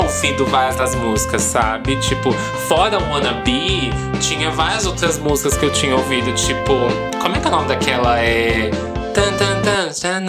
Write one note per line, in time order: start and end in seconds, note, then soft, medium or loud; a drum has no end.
0.00 0.21 F1 medium
0.00 1.85 F3 medium
0.00 0.24 A3 medium
0.00 0.70 C4 medium
0.00 0.46 F4 medium
0.00 0.25 D5 medium
0.00 kick loud
0.00 closed hi-hat medium
0.23 0.63 F1 medium
0.23 0.93 A3 medium
0.23 0.69 C5 medium
0.23 closed hi-hat medium
0.47 1.90 F4 medium
0.47 snare loud
0.47 closed hi-hat medium
0.70 1.09 E1 medium
0.70 1.16 C4 medium
0.70 1.58 C5 medium
0.70 closed hi-hat medium
0.93 1.39 A3 medium
0.93 kick medium
0.93 closed hi-hat medium
1.16 1.55 E1 medium
1.16 1.62 C4 medium
1.16 kick medium
1.16 closed hi-hat medium
1.39 1.90 A3 medium
1.39 snare loud
1.39 closed hi-hat medium
1.62 2.53 C4 medium
1.62 kick loud
1.62 closed hi-hat medium
1.85 2.04 A1 medium
1.85 3.69 A2 medium
1.85 2.29 C5 medium
1.85 kick medium
1.85 closed hi-hat medium
2.08 2.53 A1 medium
2.08 2.76 G3 medium
2.08 kick medium
2.08 closed hi-hat medium
2.30 3.73 E4 medium
2.30 2.79 C5 medium
2.30 snare medium
2.30 closed hi-hat medium
2.53 2.93 C2 medium
2.53 2.99 C4 medium
2.53 snare soft
2.53 closed hi-hat medium
2.76 3.22 G3 medium
2.76 3.25 A4 medium
2.76 kick medium
2.76 closed hi-hat medium
2.99 3.38 D2 medium
2.99 3.11 A#3 medium
2.99 kick medium
2.99 closed hi-hat medium
3.11 3.44 C4 medium
3.22 3.73 G3 medium
3.22 3.69 G4 medium
3.22 snare loud
3.22 closed hi-hat medium
3.45 4.37 C4 medium
3.45 kick medium
3.45 closed hi-hat medium
3.68 3.88 C2 loud
3.68 5.52 C3 medium
3.68 5.03 G4 medium
3.68 kick medium
3.68 closed hi-hat medium
3.91 4.30 C2 medium
3.91 4.59 G3 medium
3.91 kick medium
3.91 closed hi-hat medium
4.14 5.56 E4 medium
4.14 snare medium
4.14 closed hi-hat medium
4.37 4.76 A#1 medium
4.37 4.83 C4 medium
4.37 closed hi-hat medium
4.60 5.05 G3 medium
4.60 kick medium
4.60 closed hi-hat medium
4.83 5.22 A#1 medium
4.83 4.94 A#3 medium
4.83 kick medium
4.83 closed hi-hat medium
4.94 5.28 C4 soft
5.06 5.57 G3 medium
5.06 snare loud
5.06 closed hi-hat medium
5.29 5.98 C4 medium
5.29 kick medium
5.29 open hi-hat medium
5.51 5.71 F1 medium
5.51 5.96 F3 medium
5.51 7.35 F3 medium
5.51 5.97 A3 medium
5.51 5.98 C4 medium
5.51 5.70 F4 medium
5.51 5.98 F4 medium
5.51 5.70 A4 medium
5.51 5.99 A4 medium
5.51 5.71 C5 medium
5.51 5.99 D5 loud
5.51 kick loud
5.51 crash medium
5.74 6.13 F1 medium
5.74 6.21 A3 medium
5.74 5.93 F4 medium
5.74 5.93 A4 medium
5.74 5.93 D5 medium
5.74 closed hi-hat medium
5.97 6.32 F3 medium
5.97 6.32 A3 medium
5.97 6.32 C4 medium
5.97 6.44 C4 medium
5.97 6.16 F4 medium
5.97 6.32 F4 medium
5.97 6.16 A4 medium
5.97 6.30 A4 medium
5.97 6.43 C5 medium
5.97 6.17 C5 medium
5.97 snare loud
5.97 closed hi-hat medium
6.19 6.60 G1 medium
6.19 6.66 A3 medium
6.19 6.39 F4 medium
6.19 6.39 A4 medium
6.19 6.39 C5 medium
6.19 snare soft
6.19 closed hi-hat medium
6.32 6.66 C4 soft
6.32 6.66 F4 soft
6.32 6.66 A4 medium
6.42 6.89 C4 medium
6.42 6.62 F4 medium
6.42 6.62 A4 medium
6.42 6.62 C5 medium
6.42 7.08 C5 medium
6.42 kick medium
6.42 closed hi-hat medium
6.65 7.05 A1 medium
6.65 7.01 A3 medium
6.65 7.12 A3 medium
6.65 7.01 C4 medium
6.65 6.84 F4 loud
6.65 7.01 F4 medium
6.65 6.85 A4 medium
6.65 6.85 C5 loud
6.65 kick medium
6.65 closed hi-hat medium
6.69 6.99 A4 medium
6.88 7.81 C4 medium
6.88 7.07 F4 loud
6.88 7.08 A4 medium
6.88 7.08 C5 loud
6.88 snare loud
6.88 closed hi-hat medium
7.00 7.35 C4 soft
7.00 7.35 F4 medium
7.00 7.35 A4 medium
7.12 7.58 A3 medium
7.12 7.31 F4 medium
7.12 7.33 A4 medium
7.12 7.31 A4 medium
7.12 7.31 C5 medium
7.12 open hi-hat medium
7.35 7.55 F1 loud
7.35 7.79 F3 medium
7.35 9.18 F3 medium
7.35 7.81 A3 medium
7.35 7.81 C4 medium
7.35 7.54 F4 medium
7.35 7.80 F4 medium
7.35 7.54 A4 medium
7.35 8.00 A4 medium
7.35 7.82 A4 medium
7.35 7.54 C5 loud
7.35 kick loud
7.35 closed hi-hat medium
7.57 7.97 F1 medium
7.57 8.04 A3 medium
7.57 7.76 F4 medium
7.57 7.77 A4 medium
7.57 7.77 C5 medium
7.57 closed hi-hat medium
7.80 8.15 F3 medium
7.80 8.15 A3 medium
7.80 8.15 C4 medium
7.80 8.27 C4 medium
7.80 7.99 F4 medium
7.80 8.15 F4 medium
7.80 7.99 A4 medium
7.80 8.14 A4 medium
7.80 8.00 C5 medium
7.80 snare loud
7.80 closed hi-hat medium
8.03 8.43 E1 medium
8.03 8.50 A3 medium
8.03 8.22 F4 medium
8.03 8.22 A4 medium
8.03 8.22 C5 medium
8.03 kick medium
8.03 closed hi-hat medium
8.15 8.48 C4 soft
8.15 8.49 F4 soft
8.15 8.49 A4 medium
8.26 8.72 C4 medium
8.26 8.45 F4 medium
8.26 8.45 A4 medium
8.26 8.46 C5 loud
8.26 kick medium
8.26 closed hi-hat medium
8.48 8.88 E1 medium
8.48 8.83 A3 medium
8.48 8.95 A3 medium
8.48 8.84 C4 medium
8.48 8.68 F4 loud
8.48 8.84 F4 medium
8.48 8.68 A4 medium
8.48 8.82 A4 medium
8.48 8.68 C5 loud
8.48 kick medium
8.48 closed hi-hat medium
8.71 9.64 C4 medium
8.71 8.91 F4 loud
8.71 8.91 A4 loud
8.71 8.91 D5 loud
8.71 snare loud
8.71 closed hi-hat medium
8.83 9.18 C4 medium
8.83 9.19 F4 medium
8.83 9.18 A4 medium
8.95 9.41 A3 medium
8.95 9.14 F4 medium
8.95 9.14 A4 medium
8.95 9.14 C5 loud
8.95 kick medium
8.95 open hi-hat medium
9.17 9.38 A1 medium
9.17 9.62 A2 medium
9.17 9.75 A2 medium
9.17 9.62 E3 medium
9.17 9.63 G3 medium
9.17 9.64 C4 medium
9.17 9.64 E4 medium
9.17 9.36 G4 medium
9.17 9.37 A4 medium
9.17 9.65 A4 medium
9.17 9.37 C5 loud
9.17 9.65 D5 loud
9.17 kick loud
9.17 closed hi-hat medium
9.40 9.75 A1 loud
9.40 9.75 G3 medium
9.40 9.59 G4 medium
9.40 9.59 A4 medium
9.40 9.60 C5 medium
9.40 closed hi-hat medium
9.63 9.75 A2 medium
9.63 9.75 E3 medium
9.63 9.75 G3 medium
9.63 9.75 C4 medium
9.63 9.75 E4 medium
9.63 9.75 G4 medium
9.63 9.75 A4 medium
9.63 9.75 C5 medium
9.63 snare loud
9.63 closed hi-hat medium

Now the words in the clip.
ouvido várias das músicas, sabe? Tipo, fora o Wannabe, tinha várias outras músicas que eu tinha ouvido. Tipo, como é que é o nome daquela? É.